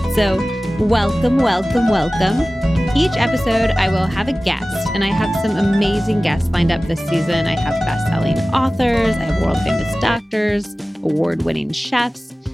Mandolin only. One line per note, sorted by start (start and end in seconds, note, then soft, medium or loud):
0.04 0.13 B4 medium
0.15 0.28 B4 medium
0.28 0.38 C#5 medium
0.38 0.75 B4 medium
1.02 1.40 C#5 medium
1.39 1.62 E5 loud
1.63 1.76 E5 medium
1.77 1.87 F#5 loud
1.88 2.01 E5 medium
2.02 2.12 F#5 medium
2.13 2.26 G#5 medium
2.27 2.37 F#5 loud
2.39 2.64 E5 medium
2.63 2.76 C#5 medium
2.76 2.88 B4 medium
2.88 3.11 F#5 medium
3.13 3.25 E5 medium
3.27 3.37 E5 medium
3.38 3.52 C#5 medium
3.51 3.61 E5 medium
3.63 3.76 E5 medium
3.76 3.86 F#5 medium
3.87 4.33 E5 medium
4.62 4.74 F#5 medium
4.75 4.85 E5 medium
4.86 5.09 B5 loud
5.11 5.22 A5 medium
5.24 5.34 A5 loud
5.35 5.47 E5 medium
5.49 5.58 F#5 medium
5.59 5.72 F#5 medium
5.73 5.78 A5 medium
5.84 6.30 F#5 medium
6.97 7.08 D5 medium
7.08 7.31 E5 medium
7.32 7.55 E5 medium
7.57 7.70 F#5 loud
7.71 7.81 E5 medium
7.81 8.04 F#5 loud
8.05 8.65 E5 medium
8.93 9.04 C#5 medium
9.04 9.28 E5 medium
9.29 9.52 E5 loud
9.54 9.67 F#5 loud
9.69 9.91 E5 loud
9.93 10.03 C#5 medium
10.04 10.17 B4 medium